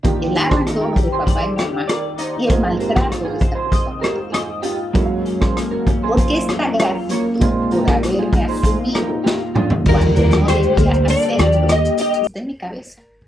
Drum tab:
CC |----------------|----------------|----------------|----------------|
HH |x-x-x-x-x-x-x-x-|x-x-x-x-x-x-x-x-|x-x-x-x-x-x-x-x-|x-x-x-x-x-x-----|
SH |----------------|----------------|----------------|----------------|
SD |---rr-----r-r---|---rr-----r-r---|---rr-----r-r---|---rr-----r-o---|
T2 |----------------|----------------|----------------|--------------o-|
FT |----------------|----------------|----------------|---------------o|
BD |o--o--o-o-------|o--o--o-o-------|o--o--o-o-------|o--o--o-o-------|

CC |x---------------|
HH |--x-x-x-x-x-x-x-|
SH |-xxxxxxxxxxxxxxx|
SD |---rr-----r-r---|
T2 |----------------|
FT |----------------|
BD |o-----o---------|